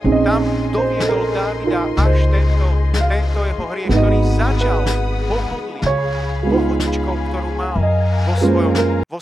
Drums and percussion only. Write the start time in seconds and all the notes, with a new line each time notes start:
0.04 brush sweep
1.00 brush sweep, snare, hi-hat pedal
1.97 brush sweep, snare
2.94 brush sweep, snare, hi-hat pedal
3.90 brush sweep, snare
4.86 brush sweep, snare, hi-hat pedal
5.82 brush sweep, snare
6.80 brush sweep, snare, hi-hat pedal
7.76 brush sweep
8.75 brush sweep, snare, hi-hat pedal